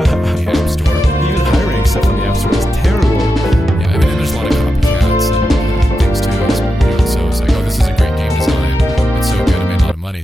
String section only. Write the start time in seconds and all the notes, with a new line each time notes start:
0.86 D5
1.04 F4 F#4 C5
1.53 F4 F#4 A#4
2.03 A#3 D4 F4
2.52 G4
2.83 C#4 E4 A4
4.84 D5
5.04 F4 A4 C5
5.50 C4 F4 A4
6.00 A#3 D4 G4
8.29 A4
8.48 G4 A#4
8.96 A#3 C4 G4
9.47 A#3 C4 G4